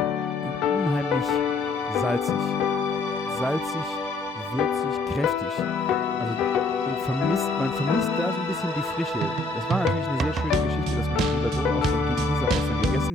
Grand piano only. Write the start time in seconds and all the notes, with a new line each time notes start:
Already playing: D3 F#3 A3 F#4 D5
0.62 D4 A4
1.11 D4 B4
1.29 D4 A4
1.95 B3 G4
2.27 D3 G3 B3
2.60 B3 G4
4.59 B3 G4
5.24 E4 B4
5.57 E3 G3 B3
5.89 B3 F#4
6.39 B3 G4
6.55 B3 F#4
7.21 G3 E4
7.87 E3 A3 B3 E4
9.85 E4 B4
10.50 F#3 A3 D4 F#4 D5
11.16 D4 A4
11.65 D4 B4
11.81 D4 A4
12.47 D4 B4
12.83 G3 B3 D4